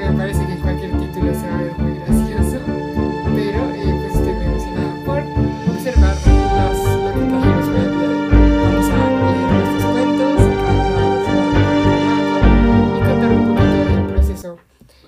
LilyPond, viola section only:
\new Staff \with { instrumentName = "Viola section" } { \time 7/8 \key d \minor \tempo 4 = 102 a8 f'8 d'8 f'8 a8 f'8 d'8 | a8 f'8 d'8 f'8 a8 f'8 d'8 | a8 f'8 d'8 f'8 a8 f'8 d'8 | \key g \minor <d' g'>8 <g' bes'>8 <bes' d''>8 <g' bes'>8 <d' g'>8 <g' bes'>8 r8 |
<d' g'>8 <g' bes'>8 <bes' d''>8 <g' bes'>8 <d' g'>8 <g' bes'>8 r8 | <d' g'>8 <g' bes'>8 <bes' d''>8 <g' bes'>8 <d' g'>8 <g' bes'>8 r8 | <d' g'>8 <g' bes'>8 <bes' d''>8 <g' bes'>8 <d' g'>8 <g' bes'>8 r8 | }